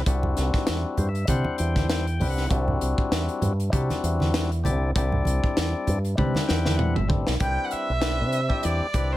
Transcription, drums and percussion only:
0.06 kick loud
0.06 closed hi-hat medium
0.23 low conga medium
0.37 snare soft
0.37 closed hi-hat medium
0.53 kick medium
0.53 snare soft
0.67 snare loud
0.67 closed hi-hat medium
0.97 closed hi-hat soft
0.97 low conga medium
1.15 closed hi-hat soft
1.27 kick medium
1.27 closed hi-hat medium
1.27 high conga medium
1.45 high conga medium
1.58 closed hi-hat medium
1.76 kick medium
1.76 snare soft
1.76 closed hi-hat soft
1.76 high conga medium
1.90 snare loud
1.90 closed hi-hat medium
2.07 closed hi-hat soft
2.21 open hi-hat medium
2.21 high conga medium
2.21 low conga medium
2.38 snare soft
2.51 kick loud
2.51 closed hi-hat medium
2.68 low conga medium
2.81 closed hi-hat medium
2.98 kick medium
3.12 snare loud
3.12 closed hi-hat medium
3.29 closed hi-hat soft
3.42 closed hi-hat medium
3.42 low conga medium
3.60 closed hi-hat soft
3.73 kick medium
3.73 closed hi-hat medium
3.73 high conga medium
3.90 snare soft
3.90 closed hi-hat soft
3.90 high conga medium
4.04 closed hi-hat medium
4.20 snare soft
4.20 high conga medium
4.34 snare loud
4.34 closed hi-hat medium
4.52 closed hi-hat soft
4.65 closed hi-hat medium
4.65 high conga medium
4.65 low conga medium
4.96 kick loud
4.96 closed hi-hat medium
5.12 low conga medium
5.25 closed hi-hat medium
5.25 high conga medium
5.44 kick medium
5.57 snare loud
5.57 closed hi-hat medium
5.87 closed hi-hat medium
5.87 low conga medium
6.05 closed hi-hat soft
6.18 kick medium
6.18 high tom medium
6.18 high conga medium
6.35 snare medium
6.35 high conga medium
6.49 snare medium
6.66 snare medium
6.66 high conga medium
6.79 mid tom medium
6.96 mid tom medium
7.10 kick medium
7.10 high conga medium
7.10 low conga medium
7.27 snare medium
7.40 kick medium
7.40 closed hi-hat medium
7.71 closed hi-hat soft
8.02 snare medium
8.02 closed hi-hat medium
8.32 closed hi-hat soft
8.50 kick medium
8.63 closed hi-hat medium
8.94 kick medium
8.94 closed hi-hat medium

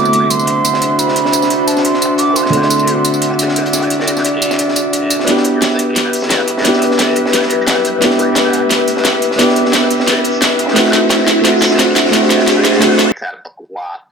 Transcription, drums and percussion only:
0.05 tambourine soft
0.13 closed hi-hat medium
0.30 closed hi-hat medium
0.30 tambourine medium
0.39 tambourine soft
0.47 closed hi-hat medium
0.65 closed hi-hat medium
0.65 tambourine medium
0.74 snare medium
0.82 closed hi-hat medium
0.82 tambourine soft
0.99 closed hi-hat medium
0.99 tambourine medium
1.08 snare soft
1.16 closed hi-hat medium
1.25 snare medium
1.32 closed hi-hat medium
1.32 tambourine medium
1.42 snare medium
1.42 tambourine soft
1.50 closed hi-hat medium
1.68 closed hi-hat medium
1.68 tambourine medium
1.77 snare medium
1.77 tambourine soft
1.85 closed hi-hat medium
1.94 snare soft
2.02 closed hi-hat medium
2.02 tambourine medium
2.18 closed hi-hat medium
2.18 tambourine soft
2.36 closed hi-hat medium
2.36 tambourine medium
2.46 snare soft
2.53 closed hi-hat medium
2.62 snare medium
2.70 closed hi-hat medium
2.70 tambourine medium
2.79 tambourine soft
2.87 closed hi-hat medium
3.05 closed hi-hat medium
3.05 tambourine medium
3.14 tambourine soft
3.22 closed hi-hat medium
3.22 closed hi-hat loud
3.39 closed hi-hat medium
3.39 tambourine medium
3.48 snare medium
3.56 closed hi-hat medium
3.56 tambourine soft
3.66 closed hi-hat medium
3.73 snare medium
3.73 closed hi-hat medium
3.73 tambourine medium
3.82 closed hi-hat medium
3.90 closed hi-hat medium
4.00 snare medium
4.08 closed hi-hat medium
4.08 tambourine medium
4.17 snare soft
4.17 tambourine soft
4.25 closed hi-hat medium
4.42 closed hi-hat medium
4.42 tambourine medium
4.51 snare medium
4.51 tambourine soft
4.59 closed hi-hat medium
4.59 closed hi-hat loud
4.68 snare soft
4.76 closed hi-hat medium
4.76 tambourine medium
4.93 closed hi-hat medium
4.93 tambourine soft
5.10 closed hi-hat medium
5.10 tambourine medium
5.20 snare soft
5.27 snare soft
5.27 closed hi-hat medium
5.37 snare medium
5.44 closed hi-hat medium
5.62 snare soft
5.62 snare loud
5.62 closed hi-hat medium
5.79 closed hi-hat medium
5.96 snare medium
5.96 closed hi-hat medium
5.96 closed hi-hat loud
6.13 closed hi-hat medium
6.22 snare medium
6.30 snare loud
6.30 snare medium
6.30 closed hi-hat medium
6.48 closed hi-hat medium
6.57 snare soft
6.65 snare medium
6.65 closed hi-hat medium
6.73 snare soft
6.82 closed hi-hat medium
6.91 snare soft
6.99 snare loud
6.99 snare medium
6.99 closed hi-hat medium
7.16 closed hi-hat medium
7.26 snare medium
7.33 snare medium
7.33 closed hi-hat medium
7.42 snare soft
7.50 closed hi-hat medium
7.67 snare loud
7.67 snare medium
7.67 closed hi-hat medium
7.85 closed hi-hat medium
8.02 snare medium
8.02 closed hi-hat medium
8.10 snare medium
8.19 closed hi-hat medium
8.35 snare loud
8.35 snare medium
8.35 closed hi-hat medium
8.53 closed hi-hat medium
8.71 snare medium
8.71 closed hi-hat medium
8.88 closed hi-hat medium
8.97 snare soft
9.05 snare medium
9.05 snare loud
9.05 closed hi-hat medium
9.22 closed hi-hat medium
9.31 snare medium
9.39 snare medium
9.39 closed hi-hat medium
9.49 snare medium
9.56 closed hi-hat medium
9.65 snare medium
9.73 snare loud
9.73 snare medium
9.73 closed hi-hat medium
9.91 closed hi-hat medium
10.00 snare medium
10.07 snare medium
10.07 closed hi-hat medium
10.24 closed hi-hat medium
10.42 snare loud
10.42 snare medium
10.42 closed hi-hat medium
10.59 closed hi-hat medium
10.68 snare soft
10.76 snare medium
10.76 closed hi-hat medium
10.85 snare medium
10.93 snare medium
10.93 closed hi-hat medium
11.10 snare loud
11.10 snare medium
11.10 closed hi-hat medium
11.27 snare medium
11.27 closed hi-hat medium
11.45 snare medium
11.45 closed hi-hat medium
11.62 snare medium
11.62 closed hi-hat medium
11.71 snare soft
11.79 snare loud
11.79 snare medium
11.79 closed hi-hat medium
11.95 snare medium
11.95 closed hi-hat medium
12.05 snare soft
12.13 snare medium
12.13 closed hi-hat medium
12.22 snare medium
12.30 snare medium
12.30 closed hi-hat medium
12.39 snare medium
12.47 snare medium
12.47 snare loud
12.47 closed hi-hat medium
12.65 snare medium
12.65 closed hi-hat medium
12.73 snare medium
12.82 snare medium
12.82 closed hi-hat medium
12.90 snare soft
12.99 snare medium
12.99 closed hi-hat medium

